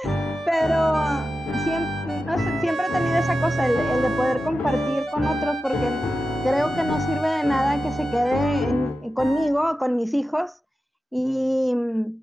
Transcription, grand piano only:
\new Staff \with { instrumentName = "Grand piano" } { \clef bass \time 4/4 \key g \minor \tempo 4 = 105 << { <g,, g, d g bes g'>8 r8 <d, d g bes g'>4. <g,, g, d g bes g'>4. | <a,, a, cis e a e'>8 r8 <e,, e, cis e a e'>4. <a,, a, cis e a e'>4. | <d, d g bes g'>8 r8 <d, d g bes g'>8 r8 <d, d a c' fis'>8 <a,, a, d a c' fis'>4. | <g,, g, d g bes g'>8 r8 <d, d g bes g'>4. <g,, g, d g bes g'>8 <d, d a c' fis'>8 r8 |
<g, bes d' g'>8 r2. r8 | } \\ { r2. r8 r32 fis,,32 g,,32 aes,,32 | r2. r8 r32 b,,32 c,32 cis,32 | r2. r8 r32 e,32 f,32 fis,32 | r1 |
r1 | } >> }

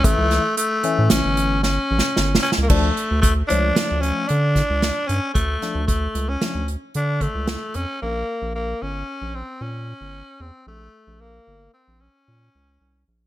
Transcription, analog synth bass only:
\new Staff \with { instrumentName = "Analog synth bass" } { \clef bass \time 5/4 \key d \minor \tempo 4 = 113 a,,16 cis,8 r4 a,16 a,,16 g,,4~ g,,16 a,,16 r16 g,,8 r16 cis,16 | d,8 r16 d,8. cis,8 r16 d,8 r16 d8. cis,8 r16 g,16 r16 | d,8 r16 d,8. cis,8 r16 d,8 r16 d8. cis,8 r16 f,16 r16 | bes,,8 r16 bes,,8. g,,8 r16 bes,,8 r16 bes,8. g,,8 r16 e,16 r16 |
bes,,8 r16 bes,,8. g,,8 r16 bes,,8 r16 bes,8 des,8 c,8 bes,,8 | }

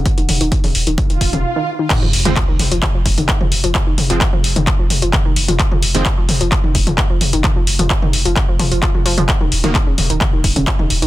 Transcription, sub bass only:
\new Staff \with { instrumentName = "Sub bass" } { \clef bass \time 4/4 \key ees \dorian \tempo 4 = 130 r16 ees,,16 ees,,16 ees,,16 r16 ees,,16 ees,,16 ees,,16 r16 ees,,16 ees,,16 ees,,16 r4 | r16 f,,16 f,,16 f,,16 r16 f,,16 f,,16 f,,16 r16 f,,16 f,,16 f,,16 r16 f,,16 f,,16 f,,16 | r16 f,,16 f,,16 f,,16 r16 f,,16 f,,16 f,,16 r16 f,,16 f,,16 f,,16 r16 f,,16 f,,16 f,,16 | r16 f,,16 f,,16 f,,16 r16 f,,16 f,,16 f,,16 r16 f,,16 f,,16 f,,16 r16 f,,16 f,,16 f,,16 |
r16 f,,16 f,,16 f,,16 r16 f,,16 f,,16 f,,16 r16 f,,16 f,,16 f,,16 r16 f,,16 f,,16 f,,16 | r16 ees,,16 ees,,16 ees,,16 r16 ees,,16 ees,,16 ees,,16 r16 ees,,16 ees,,16 ees,,16 r16 ees,,16 ees,,16 ees,,16 | }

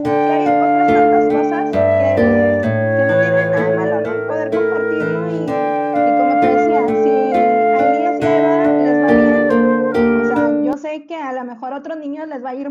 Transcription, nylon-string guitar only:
\new Staff \with { instrumentName = "Nylon-string guitar" } { \time 3/4 \key d \minor \tempo 4 = 68 d8 d'8 <a f'>8 a8 g,8 <bes g'>8 | a,8 e8 <a e'>8 a8 <a e'>8 e8 | d8 d'8 <a f'>8 a8 <a f'>8 d'8 | d8 d'8 <bes g'>8 bes8 <bes g'>8 d'8 | }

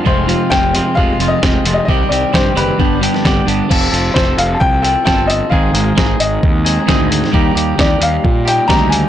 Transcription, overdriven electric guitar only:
\new Staff \with { instrumentName = "Overdriven electric guitar" } { \time 4/4 \key f \dorian \tempo 4 = 132 <f, c f aes c' f'>8 <f, c f aes c' f'>8 <f, c f aes c' f'>8 <f, c f aes c' f'>8 <f, c f aes c' f'>8 <f, c f aes c' f'>8 <f, c f aes c' f'>8 <f, c f aes c' f'>8 | <c ees g c' g'>8 <c ees g c' g'>8 <c ees g c' g'>8 <c ees g c' g'>8 <g, d g b d' g'>8 <g, d g b d' g'>8 <g, d g b d' g'>8 <g, d g b d' g'>8 | <f c' f' a'>8 <c' f' a'>8 <f c' f' a'>4. <c' f' a'>8 <f c' f' a'>8 <c' f' a'>8 | <aes, ees aes c' ees' aes'>8 <aes c' ees' aes'>8 <aes c' ees' aes'>4. <aes c' ees' aes'>8 <aes, ees aes c' ees' aes'>8 <aes c' ees' aes'>8 |
<ees g bes ees' g'>8 <bes ees' g'>8 <g bes ees' g'>4. <bes ees' g'>8 <ees g bes ees' g'>8 <bes ees' g'>8 | }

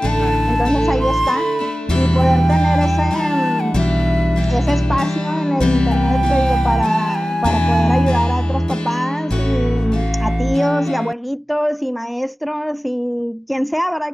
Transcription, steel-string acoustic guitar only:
\new Staff \with { instrumentName = "Steel-string acoustic guitar" } { \time 3/4 \key e \minor \tempo 4 = 97 <d a d' e'>4 <d a d' e'>4 <d a d' e'>8 <a d' e'>8 | <e, b, e g d' e'>4 <e g d' e'>8 <e g d' e'>8 <e g d' e'>4 | <e, b, e g d' e'>4 <e g d' e'>8 <e g d' e'>8 <e g d' e'>4 | <c e g b e'>4 <e g b e'>4 <e g b e'>4 |
<e, b, e gis d' e'>4 <e gis d' e'>4 <e gis d' e'>4 | \key a \mixolydian <a, e a cis' fis'>4 <e a cis' fis'>4 <e a cis'>8 <a cis' fis'>8 | }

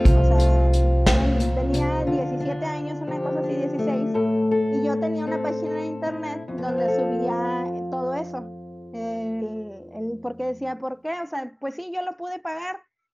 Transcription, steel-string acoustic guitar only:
\new Staff \with { instrumentName = "Steel-string acoustic guitar" } { \time 6/8 \key f \major \tempo 4. = 52 << { <c' f'>8 f'2~ f'8 | f'8 d'4 g'8 d'8 a8 | a'8 a'4 a'8 a'8 e'8 | <f c' f' a'>2.~ |
<f c' f' a'>2. | } \\ { c4. a,8 bes,8 c8 | d4. f4. | a,4. c'4. | f,2.~ |
f,2. | } >> }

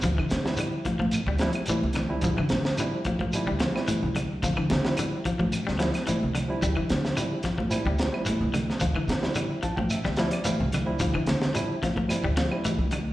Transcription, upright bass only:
\new Staff \with { instrumentName = "Upright bass" } { \clef bass \time 4/4 \key d \minor \tempo 4 = 109 d,16 d16 d8 r4 r16 d,8 r8 c,8 r16 | d,16 d16 d8 r4 r16 d,8 r8 c,8 r16 | d,16 d16 d8 r4 r16 d,8 r8 c,8 r16 | d,16 d16 d8 r4 r16 d,8 r8 c,8 r16 |
d,16 d16 d8 r4 r16 d,8 r8 c,8 r16 | d,16 d16 d8 r4 r16 d,8 r8 c,8 r16 | }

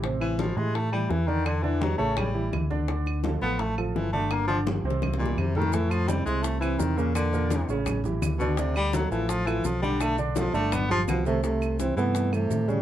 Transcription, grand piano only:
\new Staff \with { instrumentName = "Grand piano" } { \time 4/4 \key a \minor \tempo 4 = 168 <c c' c''>4 <e e' g'>8 <e e' g'>4 <e e' g'>4 <d d' d''>8~ | <d d' d''>8 <d d' d''>8 <g g' b'>8 <cis cis' cis''>4 <e e' g'>4 <d d' d''>8 | <d d' d''>4 <f f' a'>8 <f f' a'>4 <f f' a'>4 <d d' d''>8~ | <d d' d''>8 <d d' d''>8 <f f' g'>8 <c c' c''>4 <e e' g'>4 <a, a a'>8 |
<a, a a'>4 <c c' e'>8 <c c' e'>4 <c c' e'>4 <bes, bes bes'>8~ | <bes, bes bes'>8 <bes, bes bes'>8 <d d' e'>8 <cis cis' cis''>4 <e e' g'>4 <d d' d''>8 | <d d' d''>4 <f f' a'>8 <f f' a'>4 <f f' a'>4 <d d' d''>8~ | <d d' d''>8 <d d' d''>8 <f f' a'>8 <d d' d''>4 <f f' g'>4 <c c' c''>8 |
\key c \major <c c' c''>4 <e e' g'>8 <c a a'>4 <e e' g'>4 <des des' des''>8 | }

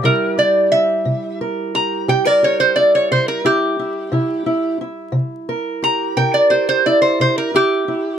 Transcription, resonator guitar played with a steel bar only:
\new Staff \with { instrumentName = "Resonator guitar played with a steel bar" } { \time 12/8 \key c \major \tempo 4. = 59 bes'8 d''8 e''4 r8 bes''8 g''16 d''16 cis''16 c''16 d''16 cis''16 c''16 bes'16 g'4~ | g'4 r4. bes''8 g''16 d''16 c''16 c''16 d''16 c''16 c''16 bes'16 g'4 | }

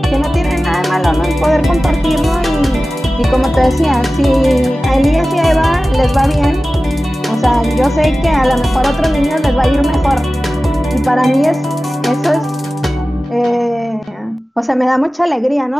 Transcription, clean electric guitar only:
\new Staff \with { instrumentName = "Clean electric guitar" } { \time 4/4 \key b \minor \tempo 4 = 150 fis'8 e'8 d'8 fis'4 e'8 d'4 | c'8 d'8 e'8 fis'8 g'8. d'8. e'8 | fis'8 e'8 d'8 fis'4 e'8 d'4 | c'8 d'8 e'8 fis'8 g'8. a'16 g'4 |
fis'8 e'8 d'8 fis'4 e'8 d'4 | c'8 d'8 e'8 fis'8 g'8. d'8. e'8 | fis'8 e'8 d'8 fis'4 e'8 d'4 | c'8 d'8 e'8 fis'8 g'8. a'16 g'4 |
fis'8 r2. r8 | }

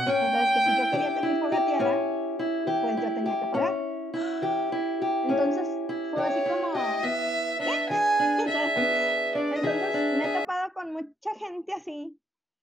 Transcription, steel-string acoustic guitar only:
\new Staff \with { instrumentName = "Steel-string acoustic guitar" } { \time 12/8 \key a \mixolydian \tempo 4. = 69 << { cis'4 e'8 g'8 e'8 g'8 cis'4 e'8 g'8 e'8 g'8 | cis'4 e'8 g'8 e'8 g'8 cis'4 e'8 g'8 e'8 g'8 | b4 d'8 gis'8 d'8 gis'8 b4 d'8 gis'8 d'8 gis'8 | } \\ { a,4 r8 e4 r8 a,4 r8 e4 r8 | a,4 r8 e4 r8 a,4 r8 e4 r8 | e,4 r8 e4 r8 e,4 r8 e4 r8 | } >> }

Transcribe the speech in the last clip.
entonces que si yo quería que mi hijo gateara, pues yo tenía que pagar. Entonces fue así como, ¿qué? entonces me he topado con mucha gente así,